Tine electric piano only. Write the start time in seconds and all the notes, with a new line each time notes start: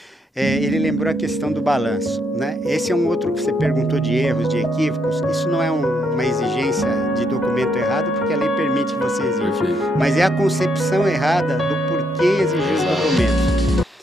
0.41 G#3
0.46 A#3
0.51 C#4
3.59 D#3
3.64 B3
3.69 C#4
6.77 G#3
6.82 A#3
6.87 C#4
9.95 D#3
10.00 B3
10.05 C#4
13.13 F3 G#3
13.20 A#3 C#4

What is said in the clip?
é, ele lembrou a questão do balanço. Né? Esse é um outro. Você perguntou de erros, de equívocos. Isso não é um, uma exigência de documento errado, porque a lei permite que você exija. Perfeito. Mas é a concepção errada do porquê exigir Exato. os documentos.